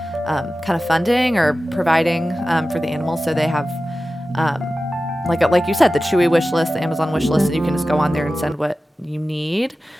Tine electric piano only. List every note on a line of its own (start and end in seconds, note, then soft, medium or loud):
0.00 0.42 F2 medium
0.00 0.42 E3 soft
0.00 0.43 A3 soft
0.00 1.44 F5 medium
0.14 0.80 D5 loud
0.78 1.08 C5 medium
1.42 2.34 G2 medium
1.42 2.34 F3 soft
1.42 2.34 B3 medium
1.68 1.75 C#5 medium
1.75 2.07 D5 medium
2.07 2.39 F5 medium
2.37 2.66 G2 soft
2.37 2.66 F3 soft
2.37 2.67 B3 soft
2.37 2.71 G5 medium
2.70 3.00 D5 medium
3.03 3.35 E5 medium
3.33 4.25 C3 medium
3.33 4.26 F3 medium
3.33 4.26 A#3 medium
3.33 3.49 F5 medium
3.51 3.80 F5 medium
4.29 4.72 C3 soft
4.29 4.72 E3 soft
4.29 4.72 A#3 medium
4.61 4.78 F5 loud
4.77 4.92 G5 medium
4.92 5.09 A5 loud
5.09 5.25 G5 medium
5.24 6.16 F2 medium
5.24 6.17 E3 soft
5.24 6.17 A3 medium
5.24 5.40 F5 loud
5.41 5.57 F5 medium
5.57 5.73 A5 loud
5.72 5.89 G5 medium
5.89 6.05 F5 medium
6.05 6.21 G5 loud
6.20 7.12 D3 soft
6.20 7.12 F#3 soft
6.20 7.12 C4 medium
6.20 6.36 F#5 medium
6.37 6.53 F#5 medium
6.54 6.69 E5 loud
6.69 7.13 D5 medium
7.15 8.07 D2 medium
7.15 8.07 D3 medium
7.15 7.96 A3 medium
7.15 7.96 C4 medium
7.15 7.96 D4 medium
7.15 7.97 F4 medium
7.15 7.23 G4 medium
7.22 8.00 A4 medium
8.11 8.52 E2 medium
8.11 8.52 E3 medium
8.11 8.52 A#3 medium
8.11 8.52 D4 medium
8.11 8.52 E4 medium
8.11 8.52 G4 medium
8.11 8.52 A#4 medium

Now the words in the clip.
um, kind of funding or providing um, for the animals. So they have, um, like like you said, the Chewy wish list, the Amazon wish list, and you can just go on there and send what you need.